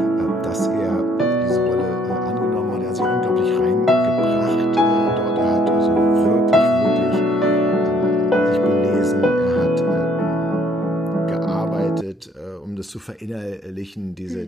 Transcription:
upright piano
Already playing: B2 A3 C#5
0.00 C#4 E4
0.28 A3 C#4 E4
0.59 A3 C#4 E4
0.91 A3 C#4 E4
1.20 B2 D5
1.50 F#3 B3 F#4
1.78 F#3 B3 F#4
2.10 F#3 B3 F#4
2.40 F#3 B3 F#4
2.69 F#3 B3 F#4
2.98 F#3 B3 F#4 F#5 B5
3.05 F#6
3.29 F#3 B3 F#4
3.58 F#3 B3 F#4
3.88 B2 E5
4.17 G#3 B3 E4
4.47 G#3 B3 E4
4.77 G#3 B3 E4 G#5
5.06 G#3 B3 E4
5.37 G#3 B3 E4
5.66 G#3 B3 E4
5.95 G#3 B3 E4
6.24 G#3 B3 E4
6.53 B2 E5
6.84 F#3 A3 D4
7.13 F#3 A3 D4
7.42 F#3 A3 D4 D5
7.72 F#3 A3 D4
8.02 F#3 A3 D4
8.32 F#3 A3 D4 B4
8.63 F#3 A3 D4
8.92 F#3 A3 D4
9.23 B2 B4
9.56 E3 A3 C#4
9.87 E3 A3 C#4
10.19 E3 A3 C#4 A4
10.51 E3 A3 C#4
10.82 E3 A3 C#4
11.14 E3 A3 C#4
11.46 E3 A3 C#4
11.78 E3 A3 C#4

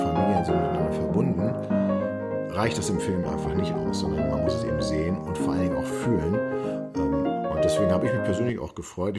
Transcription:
upright piano
Already playing: G#4 C#5 F5
0.15 G#1 G#2 C#5 F5 G#5
0.36 G5
0.48 D1 D2 G#4 C#5 F5
0.76 D#1 D#2 G4 A#4 D#5
1.09 F1 F2
1.38 G#1 G#2
1.70 G1 G2 D#5
1.89 C#5
1.99 G#2 C4 C5
2.20 A#4
2.31 D#3 G#3 C4 C5
2.50 C5
2.63 D#2 A#4
2.83 G#4
2.94 D#3 G#3 C4 A#4
3.14 C5
3.23 D#2 G3 A#4
3.45 G4
3.55 E2 G#3 G#4
3.74 G4
3.86 G2 A#3 A#4
4.05 G4
4.18 G#2 C4 E5
4.36 D#5
4.47 A#2 C#5
4.67 C5
4.79 D#3 G3 D#4 C#5
4.98 C#5
5.08 D#2
5.26 A#4
5.39 C#2 C#3
5.58 C#5
5.70 C3 C5
5.90 G#4
6.01 D#3 G#3 C4 A#4
6.22 G#4
6.33 C3 C5
6.51 G#4
6.63 D#3 G#3 C4
6.94 C#3 A#4
7.12 C#5
7.25 F3 A#3 F4 F5
7.44 C#5
7.56 D#3 G4 D#5
7.76 C#5
7.87 G3 A#3 D#4
8.05 C5
8.17 G#2 C4

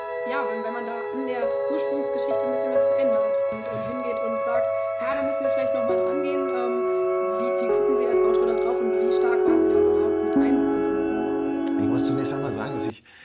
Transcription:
synth keys
Already playing: G#4 B4
1.42 C#5
2.31 E5
2.75 C#5
4.54 E5
5.44 C#5
5.89 F#4
7.69 G#4
8.13 F#4
9.48 E4
9.75 G#4
10.36 C#4

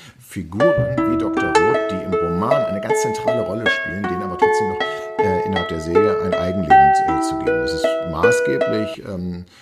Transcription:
ukulele
0.60 D5
0.97 E4
1.37 G4
1.55 A4
1.74 E5
2.12 A4
2.51 E5
2.89 A4
3.27 E5
3.66 C#5
4.04 F#4
4.42 A4
4.80 E5
5.19 A4
5.56 E5
5.95 A4
6.32 E5
6.70 G4
7.08 E4
7.47 B4
7.84 E5
8.23 B4
8.61 E5

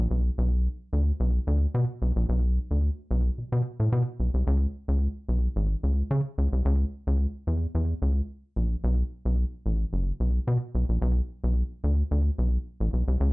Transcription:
analog synth bass
0.11 B1
0.38 B1
0.93 D2
1.20 B1
1.47 D2
1.75 B2
2.02 B1
2.16 A#1
2.29 B1
2.71 D2
3.11 B1
3.38 B2
3.52 B2
3.80 A2
3.92 B2
4.20 B1
4.34 C2
4.47 C#2
4.88 C#2
5.29 B1
5.56 G#1
5.83 C#2
6.11 C#3
6.38 C#2
6.53 C2
6.65 C#2
7.07 C#2
7.47 E2
7.75 E2
8.02 C#2
8.56 A#1
8.84 B1
9.25 B1
9.66 A1
9.93 F#1
10.20 B1
10.47 B2
10.75 B1
10.89 A#1
11.02 B1
11.44 B1
11.84 D2
12.11 D2
12.38 B1
12.80 A1
12.93 B1
13.08 C2
13.20 C#2

